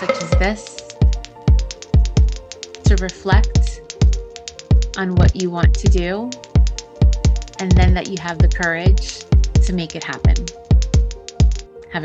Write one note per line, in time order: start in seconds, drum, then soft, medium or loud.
0.09 cross-stick loud
0.21 closed hi-hat medium
0.32 kick medium
0.32 cross-stick medium
0.32 closed hi-hat medium
0.44 closed hi-hat soft
0.67 closed hi-hat soft
0.78 closed hi-hat medium
0.90 closed hi-hat soft
1.02 kick medium
1.13 closed hi-hat soft
1.25 closed hi-hat medium
1.48 kick loud
1.59 closed hi-hat soft
1.71 closed hi-hat medium
1.82 closed hi-hat soft
1.94 kick loud
2.05 closed hi-hat medium
2.17 kick loud
2.17 closed hi-hat medium
2.29 closed hi-hat soft
2.32 closed hi-hat soft
2.36 closed hi-hat soft
2.52 closed hi-hat soft
2.63 closed hi-hat medium
2.75 closed hi-hat soft
2.86 kick loud
2.98 closed hi-hat medium
3.09 closed hi-hat medium
3.32 kick loud
3.44 closed hi-hat soft
3.55 kick medium
3.55 closed hi-hat medium
3.67 closed hi-hat soft
3.90 closed hi-hat medium
4.01 kick loud
4.01 closed hi-hat medium
4.13 closed hi-hat soft
4.36 closed hi-hat soft
4.48 closed hi-hat medium
4.59 closed hi-hat soft
4.71 kick loud
4.82 closed hi-hat soft
4.94 closed hi-hat medium
5.17 kick medium
5.20 kick medium
5.23 kick medium
5.26 kick medium
5.26 closed hi-hat soft
5.40 closed hi-hat medium
5.63 kick loud
5.75 closed hi-hat medium
5.86 kick loud
5.86 closed hi-hat medium
5.98 closed hi-hat soft
6.32 closed hi-hat medium
6.44 closed hi-hat soft
6.55 kick loud
6.67 closed hi-hat soft
6.78 closed hi-hat medium
7.02 kick loud
7.13 closed hi-hat soft
7.25 kick medium
7.25 closed hi-hat medium
7.36 closed hi-hat soft
7.42 closed hi-hat soft
7.48 closed hi-hat soft
7.54 closed hi-hat soft
7.59 closed hi-hat soft
7.71 kick medium
7.71 closed hi-hat medium
7.77 kick medium
7.82 kick medium
7.82 closed hi-hat soft
7.88 kick medium
8.05 closed hi-hat soft
8.17 closed hi-hat medium
8.28 closed hi-hat soft
8.40 kick loud
8.52 closed hi-hat soft
8.63 closed hi-hat medium
8.86 kick loud
8.98 closed hi-hat soft
9.09 closed hi-hat medium
9.21 closed hi-hat soft
9.32 kick loud
9.44 closed hi-hat soft
9.55 kick medium
9.55 closed hi-hat medium
9.67 closed hi-hat soft
9.90 closed hi-hat soft
10.02 closed hi-hat medium
10.13 closed hi-hat soft
10.25 kick medium
10.36 closed hi-hat soft
10.48 closed hi-hat medium
10.71 kick loud
10.82 closed hi-hat soft
10.94 kick medium
10.94 closed hi-hat medium
11.11 closed hi-hat soft
11.28 closed hi-hat soft
11.40 kick medium
11.40 closed hi-hat medium
11.52 closed hi-hat soft
11.55 closed hi-hat soft
11.59 closed hi-hat soft